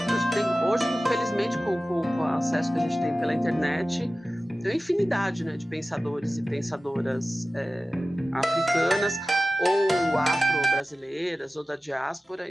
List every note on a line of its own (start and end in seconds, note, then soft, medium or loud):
0.00 0.55 F3 medium
0.00 0.80 F4 medium
0.00 0.07 D5 medium
0.06 1.02 A#1 medium
0.06 1.05 A#2 medium
0.06 2.03 C4 medium
0.06 0.32 C5 medium
0.32 0.78 E5 medium
0.55 1.54 F3 medium
0.81 2.77 F4 medium
0.81 1.05 D5 medium
1.04 1.29 A#1 medium
1.04 2.00 F2 medium
1.04 3.47 C5 medium
1.30 1.56 A#2 medium
1.54 2.01 F2 medium
1.54 2.52 F3 medium
2.03 2.98 A#1 loud
2.03 3.02 A#2 medium
2.03 3.97 C4 medium
2.52 3.50 F3 medium
2.77 3.97 F4 medium
3.02 3.25 A#1 medium
3.02 3.97 F2 medium
3.26 3.53 A#2 medium
3.51 3.98 F2 medium
3.51 3.98 F3 medium
4.00 4.12 A#1 medium
4.25 4.48 A#1 medium
4.50 4.73 A#1 medium
4.99 5.93 A#1 medium
5.97 6.09 A#1 medium
6.22 6.45 A#1 medium
6.47 6.70 A#1 medium
6.95 7.89 A#1 medium
7.93 8.16 F1 loud
8.18 8.88 C2 medium
8.43 8.67 E5 medium
8.68 8.90 F5 medium
8.91 9.14 F1 medium
8.91 9.25 A5 loud
9.29 9.65 G5 loud
9.65 9.88 A5 loud
9.89 10.13 F1 loud
9.89 10.26 F5 medium
10.14 10.80 C2 medium
10.26 10.33 G5 medium
10.33 10.40 A5 medium
10.41 10.62 G5 medium
10.64 10.80 G5 loud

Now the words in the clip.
Tem, hoje, infelizmente, com, com, com o acesso que a gente tem pela internet, tem uma infinidade né, de pensadores e pensadoras é, africanas ou afro-brasileiras ou da diáspora.